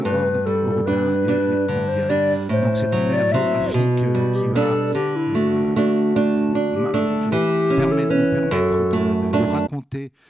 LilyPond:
<<
  \new Staff \with { instrumentName = "Recorder" } { \time 6/8 \key g \major \tempo 4. = 49 b'8 a'8 b'4~ b'16 c''16 d''8 | c''8. d''16 e''8 fis'8. g'16 a'8 | g'16 e'16 fis'8 fis'4~ fis'16 g'16 a'8 | g'8. a'16 b'8 a'8 r4 | }
  \new Staff \with { instrumentName = "Nylon-string guitar" } { \time 6/8 \key g \major g,8 g8 <g d'>8 <g d'>8 d8 <g d'>8 | a,8 fis8 <fis c'>8 b,8 g8 <g d'>8 | d8 a8 <a d'>8 <a d'>8 d'8 <a d'>8 | e8 cis'8 cis'8 fis,8 a8 <a d'>8 | }
>>